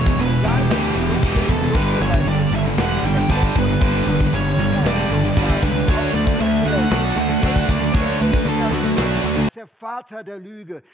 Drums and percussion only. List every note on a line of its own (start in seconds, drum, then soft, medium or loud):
0.06 kick medium
0.19 crash medium
0.70 snare loud
0.70 crash medium
1.23 kick medium
1.23 crash medium
1.36 kick loud
1.49 kick medium
1.75 kick loud
1.75 crash medium
2.14 kick medium
2.26 crash medium
2.77 snare loud
2.77 crash medium
3.29 kick medium
3.29 crash medium
3.43 kick loud
3.56 kick medium
3.81 kick loud
3.81 crash medium
4.20 kick medium
4.33 crash medium
4.85 snare loud
4.85 crash medium
5.37 kick medium
5.37 crash medium
5.50 kick medium
5.63 kick medium
5.88 kick loud
5.88 crash medium
6.27 kick medium
6.40 crash medium
6.91 snare loud
6.91 crash medium
7.43 kick medium
7.43 crash medium
7.56 kick loud
7.69 kick medium
7.94 kick loud
7.94 crash medium
8.33 kick medium
8.46 crash medium
8.97 snare loud
8.97 crash medium